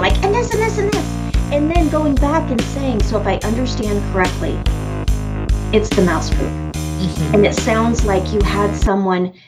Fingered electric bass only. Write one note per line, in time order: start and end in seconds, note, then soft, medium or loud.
0.10 0.46 A#1 medium
0.52 0.87 A#1 medium
0.93 1.29 A#1 medium
1.34 1.70 A#1 medium
1.76 2.11 A#1 medium
2.17 2.53 A#1 medium
2.59 2.94 A1 medium
3.00 3.36 G#1 medium
3.42 3.78 G#1 medium
3.85 4.20 G#1 medium
4.25 4.60 G#1 medium
4.66 5.02 G#1 medium
5.08 5.43 G#1 medium
5.49 5.85 G#1 medium
5.92 6.27 G#1 medium
6.32 6.68 D#2 medium
6.74 7.10 D#2 medium
7.17 7.52 D#2 medium
7.58 7.94 D#2 medium
7.99 8.34 D#2 medium
8.40 8.76 D#2 loud
8.82 8.87 D#2 medium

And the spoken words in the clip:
like, And this, and this, and this. And then going back and saying, So if I understand correctly, it's the mouse poop. Mm-hmm. And it sounds like you had someone